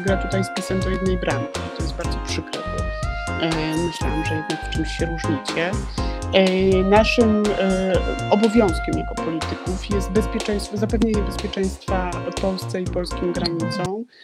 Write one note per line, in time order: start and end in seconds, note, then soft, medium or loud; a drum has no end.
0.08 0.18 A#1 loud
0.08 0.59 C4 medium
0.08 0.59 C#4 medium
0.08 0.59 F4 medium
0.08 0.59 A#4 medium
0.08 0.59 C5 medium
0.08 0.56 F5 loud
0.08 kick loud
0.08 closed hi-hat medium
0.32 0.43 A#2 loud
0.32 closed hi-hat medium
0.57 1.51 C#5 medium
0.57 snare loud
0.57 closed hi-hat medium
0.69 0.80 A#1 loud
0.81 0.92 A#1 loud
0.81 kick medium
0.81 closed hi-hat medium
1.06 1.17 A#1 loud
1.06 kick medium
1.06 closed hi-hat medium
1.30 1.41 A#2 loud
1.30 1.44 C4 medium
1.30 1.44 C#4 medium
1.30 1.44 F4 medium
1.30 1.44 A#4 medium
1.30 1.44 C#5 loud
1.30 closed hi-hat medium
1.55 1.66 F2 loud
1.55 1.81 C4 medium
1.55 1.81 C#4 medium
1.55 1.81 F4 medium
1.55 1.81 A#4 medium
1.55 1.81 C5 medium
1.55 snare loud
1.55 clap medium
1.55 closed hi-hat medium
1.80 1.90 C#2 medium
1.80 kick medium
1.80 open hi-hat medium
2.04 2.15 F1 loud
2.04 2.56 C4 medium
2.04 2.56 D#4 medium
2.04 2.56 F4 medium
2.04 2.56 G#4 medium
2.04 2.56 C5 loud
2.04 kick loud
2.04 closed hi-hat medium
2.29 2.40 F2 loud
2.29 closed hi-hat medium
2.53 3.04 D#5 loud
2.53 snare loud
2.53 closed hi-hat medium
2.66 2.77 F1 loud
2.78 2.89 F1 loud
2.78 kick medium
2.78 closed hi-hat medium
3.03 3.13 F1 loud
3.03 3.54 F5 loud
3.03 kick medium
3.03 closed hi-hat medium
3.27 3.38 F2 loud
3.27 3.40 C4 medium
3.27 3.40 D#4 medium
3.27 3.40 F4 medium
3.27 3.40 G#4 medium
3.27 3.40 C5 medium
3.27 closed hi-hat medium
3.52 3.63 F1 loud
3.52 3.78 C4 medium
3.52 3.78 D#4 medium
3.52 3.78 F4 medium
3.52 3.78 G#4 medium
3.52 3.78 C5 medium
3.52 4.01 A#5 loud
3.52 snare loud
3.52 clap medium
3.52 closed hi-hat medium
3.76 3.87 F1 loud
3.76 open hi-hat medium
4.01 4.12 G#1 loud
4.01 4.53 G#3 medium
4.01 4.53 C4 medium
4.01 4.53 D#4 medium
4.01 4.53 G#4 medium
4.01 4.53 C5 medium
4.01 4.52 G#5 loud
4.01 kick loud
4.01 closed hi-hat medium
4.26 4.36 G#2 loud
4.26 closed hi-hat medium
4.50 5.49 G5 medium
4.50 snare loud
4.50 closed hi-hat medium
4.63 4.73 G#1 loud
4.75 4.86 G#1 loud
4.75 kick medium
4.75 closed hi-hat medium
4.99 5.10 G#1 loud
4.99 kick medium
4.99 closed hi-hat medium
5.24 5.35 G#2 loud
5.24 5.37 G#3 medium
5.24 5.37 C4 medium
5.24 5.37 D#4 medium
5.24 5.37 G#4 medium
5.24 5.37 C5 loud
5.24 closed hi-hat medium
5.48 5.59 D#2 loud
5.48 5.74 G#3 medium
5.48 5.74 C4 medium
5.48 5.74 D#4 medium
5.48 5.74 G#4 medium
5.48 5.74 C5 loud
5.48 snare loud
5.48 clap medium
5.48 closed hi-hat medium
5.73 5.84 C2 loud
5.73 kick medium
5.73 open hi-hat medium
5.98 6.09 F1 loud
5.98 6.49 C4 medium
5.98 6.49 D#4 medium
5.98 6.49 F4 medium
5.98 6.49 G#4 medium
5.98 6.49 C5 loud
5.98 kick loud
5.98 closed hi-hat medium
6.22 6.33 F2 medium
6.22 closed hi-hat medium
6.47 snare loud
6.47 closed hi-hat medium
6.59 6.70 F1 medium
6.72 6.82 F1 loud
6.72 7.41 D#5 loud
6.72 kick medium
6.72 closed hi-hat medium
6.96 7.07 F1 loud
6.96 kick medium
6.96 closed hi-hat medium
7.21 7.32 F2 loud
7.21 7.34 C4 medium
7.21 7.34 D#4 medium
7.21 7.34 F4 medium
7.21 7.34 G#4 medium
7.21 7.34 C5 medium
7.21 closed hi-hat medium
7.45 7.56 F1 loud
7.45 7.71 C4 medium
7.45 7.71 D#4 medium
7.45 7.71 F4 medium
7.45 7.71 G#4 medium
7.45 7.71 C5 medium
7.45 7.91 F5 loud
7.45 snare loud
7.45 clap medium
7.45 closed hi-hat medium
7.70 7.81 F1 loud
7.70 open hi-hat medium
7.94 8.05 A#1 loud
7.94 8.46 C4 medium
7.94 8.46 C#4 medium
7.94 8.46 F4 medium
7.94 8.46 A#4 medium
7.94 8.46 C5 medium
7.94 9.63 F5 loud
7.94 kick loud
7.94 closed hi-hat medium
8.19 8.30 A#2 loud
8.19 closed hi-hat medium
8.43 snare loud
8.43 closed hi-hat medium
8.56 8.67 A#1 loud
8.68 8.79 A#1 loud
8.68 kick medium
8.68 closed hi-hat medium
8.93 9.04 A#1 loud
8.93 kick medium
8.93 closed hi-hat medium
9.17 9.28 A#2 loud
9.17 9.30 C4 medium
9.17 9.30 C#4 medium
9.17 9.30 F4 medium
9.17 9.30 A#4 medium
9.17 9.30 C5 loud
9.17 closed hi-hat medium
9.42 9.53 F2 loud
9.42 9.68 C4 medium
9.42 9.68 C#4 medium
9.42 9.68 F4 medium
9.42 9.68 A#4 medium
9.42 9.68 C5 loud
9.42 snare loud
9.42 clap medium
9.42 closed hi-hat medium
9.66 9.77 C#2 loud
9.66 kick medium
9.66 open hi-hat medium
9.91 10.02 A#1 loud
9.91 10.04 C#4 medium
9.91 10.04 F4 medium
9.91 10.04 A#4 medium
9.91 10.04 C5 loud
9.91 kick loud
9.91 closed hi-hat medium
10.16 10.27 A#1 loud
10.16 10.67 C#4 medium
10.16 10.67 F4 medium
10.16 10.67 A#4 medium
10.16 10.67 C5 medium
10.16 kick medium
10.16 closed hi-hat medium
10.40 snare loud
10.40 closed hi-hat medium
10.53 10.63 A#1 loud
10.65 closed hi-hat medium
10.77 10.88 A#2 loud
10.89 11.00 A#1 loud
10.89 kick medium
10.89 closed hi-hat medium
11.14 11.25 A#1 loud
11.14 11.53 C#4 medium
11.14 11.53 F4 medium
11.14 11.53 A#4 medium
11.14 11.53 C5 medium
11.14 kick medium
11.14 closed hi-hat medium
11.27 11.37 A#1 loud
11.39 11.50 C2 medium
11.39 snare loud
11.39 closed hi-hat medium
11.63 11.74 C#2 loud
11.63 open hi-hat medium
11.88 11.99 A#1 loud
11.88 12.01 C#4 medium
11.88 12.01 F4 medium
11.88 12.01 A#4 medium
11.88 12.01 C5 loud
11.88 kick loud
11.88 closed hi-hat medium
12.12 12.23 A#1 loud
12.12 12.64 C#4 medium
12.12 12.64 F4 medium
12.12 12.64 A#4 medium
12.12 12.64 C5 loud
12.12 closed hi-hat medium
12.37 12.48 A#1 loud
12.37 snare loud
12.37 closed hi-hat medium
12.62 12.73 A#2 loud
12.62 closed hi-hat medium
12.86 12.97 A#1 loud
12.86 kick medium
12.86 closed hi-hat medium
12.86 high tom medium
12.99 high tom medium
13.11 13.22 A#1 loud
13.11 13.50 C#4 medium
13.11 13.50 F4 medium
13.11 13.50 A#4 medium
13.11 13.50 C5 medium
13.11 closed hi-hat medium
13.23 mid tom medium
13.35 13.46 A#1 loud
13.35 closed hi-hat medium
13.35 mid tom medium
13.60 13.71 A#2 loud
13.60 13.86 C5 loud
13.60 closed hi-hat medium
13.60 floor tom medium
13.72 floor tom medium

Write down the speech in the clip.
gra tutaj z pisem do jednej bramki i to jest bardzo przykre, bo e, myślałam, że jednak w czymś się różnicie. E, Naszym e, obowiązkiem jako polityków jest bezpieczeństwo, zapewnienie bezpieczeństwa Polsce i polskim granicom,